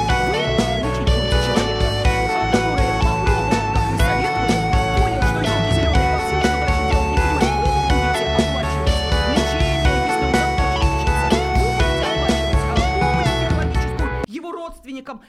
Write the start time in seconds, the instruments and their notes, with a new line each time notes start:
Already playing: analog synth pad D3 A3 B3 F#4, overdriven electric guitar F#3 A3 D4
0.09 fingered electric bass B1, overdriven electric guitar B2 F#3 A3, clean electric guitar F#4 B4, lead electric guitar F#5, kick, hi-hat pedal, open hi-hat
0.14 overdriven electric guitar D4
0.33 clean electric guitar F#4 A4, lead electric guitar E5, hi-hat pedal, open hi-hat, tambourine
0.46 fingered electric bass B1, overdriven electric guitar F#3 A3 D4
0.58 fingered electric bass B1, snare, hi-hat pedal, open hi-hat, tambourine
0.82 fingered electric bass B1, overdriven electric guitar B2 F#3 A3 D4, clean electric guitar A4 C#5, hi-hat pedal, open hi-hat, tambourine
1.06 fingered electric bass B1, overdriven electric guitar B2 F#3 A3 D4, lead electric guitar D5, kick, hi-hat pedal, open hi-hat, tambourine
1.32 fingered electric bass B1, clean electric guitar G#4 B4, kick, hi-hat pedal, open hi-hat, tambourine
1.55 fingered electric bass A1, overdriven electric guitar B2 F#3 A3 D4, clean electric guitar F#4 A4, lead electric guitar D5, snare, hi-hat pedal, open hi-hat, tambourine
1.80 fingered electric bass G#1, overdriven electric guitar B2 F#3 A3 D4, kick, hi-hat pedal, open hi-hat, tambourine
2.04 fingered electric bass A1, overdriven electric guitar A2 F#3 C#4 E4, analog synth pad C#3 E3, clean electric guitar F#4 B4, lead electric guitar F#5, kick, hi-hat pedal, open hi-hat
2.29 clean electric guitar F#4 A4, hi-hat pedal, open hi-hat, tambourine
2.41 fingered electric bass A1, overdriven electric guitar F#3 C#4 E4
2.53 fingered electric bass A1, clean electric guitar F#4 B4, lead electric guitar F#5, snare, hi-hat pedal, open hi-hat, tambourine
2.77 fingered electric bass A1, overdriven electric guitar A2 F#3 C#4 E4, clean electric guitar A4 C#5, kick, hi-hat pedal, open hi-hat, tambourine
3.01 fingered electric bass A1, overdriven electric guitar A2 F#3 C#4 E4, lead electric guitar A5, kick, hi-hat pedal, open hi-hat, tambourine
3.26 fingered electric bass A1, clean electric guitar G#4 B4, kick, hi-hat pedal, open hi-hat, tambourine
3.50 fingered electric bass G#1, overdriven electric guitar A2 F#3 C#4 E4, clean electric guitar F#4 A4, snare, hi-hat pedal, open hi-hat, tambourine
3.75 fingered electric bass G#1, overdriven electric guitar A2 F#3 C#4 E4, kick, hi-hat pedal, open hi-hat, tambourine
3.98 fingered electric bass A1, overdriven electric guitar A2 F#3 C#4 E4, clean electric guitar F#4 B4, lead electric guitar F#5, kick, hi-hat pedal, open hi-hat
4.24 clean electric guitar F#4 A4, hi-hat pedal, open hi-hat, tambourine
4.35 fingered electric bass A1, overdriven electric guitar F#3 C#4 E4
4.48 fingered electric bass A1, snare, hi-hat pedal, open hi-hat, tambourine
4.71 fingered electric bass A1, overdriven electric guitar A2 F#3 C#4 E4, clean electric guitar A4 C#5, kick, hi-hat pedal, open hi-hat, tambourine
4.96 fingered electric bass A1, overdriven electric guitar A2 F#3 C#4 E4, kick, hi-hat pedal, open hi-hat, tambourine
5.22 fingered electric bass A1, clean electric guitar G#4 B4, kick, hi-hat pedal, open hi-hat, tambourine
5.45 fingered electric bass G#1, overdriven electric guitar A2 F#3 C#4 E4, clean electric guitar F#4 A4, lead electric guitar E5, snare, tambourine
5.59 high tom
5.70 fingered electric bass C#2, overdriven electric guitar A2 F#3 C#4 E4, mid tom, tambourine
5.83 floor tom
5.94 fingered electric bass D2, analog synth pad D3, overdriven electric guitar F#3 A3 C#4, clean electric guitar F#4 B4, lead electric guitar F#5, kick, hi-hat pedal, open hi-hat
5.98 overdriven electric guitar F#4
6.18 clean electric guitar F#4 A4, hi-hat pedal, open hi-hat, tambourine
6.31 fingered electric bass D2, overdriven electric guitar A3 C#4 F#4
6.42 fingered electric bass D2, clean electric guitar F#4 B4, lead electric guitar F#5, snare, hi-hat pedal, open hi-hat, tambourine
6.67 fingered electric bass D2, overdriven electric guitar F#3 A3 C#4 F#4, clean electric guitar A4 C#5, kick, hi-hat pedal, open hi-hat, tambourine
6.91 fingered electric bass D2, overdriven electric guitar F#3 A3 C#4 F#4, lead electric guitar A5, kick, hi-hat pedal, open hi-hat, tambourine
7.17 fingered electric bass D2, clean electric guitar G#4 B4, kick, hi-hat pedal, open hi-hat, tambourine
7.40 fingered electric bass C#2, overdriven electric guitar F#3 A3 C#4 F#4, clean electric guitar F#4 A4, lead electric guitar G#5, snare, hi-hat pedal, open hi-hat, tambourine
7.65 fingered electric bass C#2, overdriven electric guitar D3 F#3 A3 C#4 F#4, kick, hi-hat pedal, open hi-hat, tambourine
7.89 fingered electric bass D2, overdriven electric guitar F#3 A3 C#4 F#4, clean electric guitar F#4 B4, lead electric guitar F#5, kick, hi-hat pedal, open hi-hat
8.13 clean electric guitar F#4 A4, lead electric guitar E5, hi-hat pedal, open hi-hat, tambourine
8.25 fingered electric bass D2, overdriven electric guitar A3 C#4 F#4
8.38 fingered electric bass D2, snare, hi-hat pedal, open hi-hat, tambourine
8.62 fingered electric bass D2, overdriven electric guitar F#3 A3 C#4 F#4, clean electric guitar A4 C#5, hi-hat pedal, open hi-hat, tambourine
8.86 fingered electric bass D2, overdriven electric guitar F#3 A3 F#4, lead electric guitar D5, kick, hi-hat pedal, open hi-hat, tambourine
9.12 fingered electric bass D2, clean electric guitar G#4 B4, kick, hi-hat pedal, open hi-hat, tambourine
9.35 fingered electric bass C#2, overdriven electric guitar F#3 A3 C#4 F#4, clean electric guitar F#4 A4, lead electric guitar E5, snare, hi-hat pedal, open hi-hat, tambourine
9.60 fingered electric bass C#2, overdriven electric guitar C#3 E3 A3 E4 F#4, analog synth pad E3 A3, kick, hi-hat pedal, open hi-hat, tambourine
9.84 overdriven electric guitar E3 A3 E4 F#4, clean electric guitar F#4 B4, lead electric guitar F#5, kick, hi-hat pedal, open hi-hat, tambourine
10.09 clean electric guitar F#4 A4, hi-hat pedal, open hi-hat, tambourine
10.20 fingered electric bass C#2, overdriven electric guitar A3 E4 F#4
10.33 fingered electric bass C#2, clean electric guitar F#4 B4, lead electric guitar F#5, snare, hi-hat pedal, open hi-hat, tambourine
10.57 fingered electric bass C#2, overdriven electric guitar E3 A3 E4 F#4, clean electric guitar A4 C#5, kick, hi-hat pedal, open hi-hat, tambourine
10.76 lead electric guitar B5
10.82 fingered electric bass C#2, overdriven electric guitar E3 A3 E4 F#4, lead electric guitar A5, kick, hi-hat pedal, open hi-hat, tambourine
11.07 fingered electric bass C#2, clean electric guitar G#4 B4, kick, hi-hat pedal, open hi-hat, tambourine
11.30 fingered electric bass C#2, overdriven electric guitar E3 A3 E4 F#4, clean electric guitar F#4 A4, lead electric guitar F#5, snare, hi-hat pedal, open hi-hat, tambourine
11.55 fingered electric bass B1, overdriven electric guitar C#3 E3 A3 E4 F#4, kick, hi-hat pedal, open hi-hat, tambourine
11.80 fingered electric bass C#2, overdriven electric guitar E3 A3 E4 F#4, clean electric guitar F#4 B4, lead electric guitar E5, kick, hi-hat pedal, open hi-hat, tambourine
12.03 clean electric guitar F#4 A4, lead electric guitar E5, hi-hat pedal, open hi-hat, tambourine
12.16 fingered electric bass C#2, overdriven electric guitar A3 E4 F#4
12.28 fingered electric bass C#2, snare, hi-hat pedal, open hi-hat, tambourine
12.52 fingered electric bass C#2, overdriven electric guitar E3 A3 E4 F#4, clean electric guitar A4 C#5, kick, hi-hat pedal, open hi-hat
12.76 fingered electric bass C#2, overdriven electric guitar E3 A3 E4 F#4, lead electric guitar F#5, kick, snare, tambourine
13.01 fingered electric bass C#2, clean electric guitar G#4 B4, high tom, tambourine
13.14 high tom
13.25 fingered electric bass B1, overdriven electric guitar E3 A3 E4 F#4, clean electric guitar F#4 A4, lead electric guitar E5, mid tom, tambourine
13.49 fingered electric bass A1, overdriven electric guitar C#3 E3 A3 E4 F#4, floor tom, tambourine
13.62 floor tom
13.73 fingered electric bass B1, overdriven electric guitar F#3 A3 D4 F#4, clean electric guitar F#4 A4, kick, closed hi-hat
13.99 clean electric guitar G#4 B4, kick, closed hi-hat
14.10 fingered electric bass B1, overdriven electric guitar A3 D4 F#4